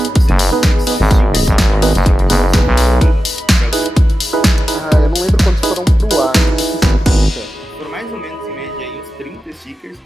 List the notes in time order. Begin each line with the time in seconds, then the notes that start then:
Already playing: D#4 G#4 D#5 B5
0.05 closed hi-hat
0.15 kick, closed hi-hat
0.29 F#1, closed hi-hat
0.39 open hi-hat
0.52 B3 D#4 G#4 B4
0.63 kick, snare, closed hi-hat
0.87 B3 D#4 G#4 B4, open hi-hat
1.00 G#1
1.11 B3 D#4 G#4 B4, kick, closed hi-hat
1.35 open hi-hat
1.48 G#1, kick, closed hi-hat
1.58 kick, snare, closed hi-hat
1.82 B3 D#4 G#4 B4, open hi-hat
1.95 F#1, closed hi-hat
2.06 kick, closed hi-hat
2.19 closed hi-hat
2.30 F#1 B3 D#4 G#4 B4, open hi-hat
2.53 B3 D#4 G#4 B4, kick, snare, closed hi-hat
2.67 B1
2.77 open hi-hat
3.01 D#4 E4 G#4 B4, kick, closed hi-hat
3.25 open hi-hat
3.29 C#5
3.38 closed hi-hat
3.49 kick, snare, closed hi-hat
3.72 D#4 E4 G#4 B4, open hi-hat
3.86 closed hi-hat
3.96 kick, closed hi-hat
4.10 closed hi-hat
4.20 open hi-hat
4.33 D#4 E4 G#4 B4
4.44 kick, snare, closed hi-hat
4.68 D#4 E4 G#4 B4, open hi-hat
4.92 D#4 E4 G#4 B4, kick, closed hi-hat
5.15 open hi-hat
5.29 kick, closed hi-hat
5.39 kick, snare, closed hi-hat
5.63 D#4 E4 G#4 B4, open hi-hat
5.76 closed hi-hat
5.87 kick, closed hi-hat
6.00 closed hi-hat
6.11 D#4 E4 G#4 B4, open hi-hat
6.34 D#4 E4 G#4 B4, kick, snare, closed hi-hat
6.48 closed hi-hat
6.58 open hi-hat
6.82 G#1 B3 D#4 G#4 B4, kick, snare
6.90 D#5
6.97 B5
7.06 G#1 B3 D#4 G#4 B4, kick, crash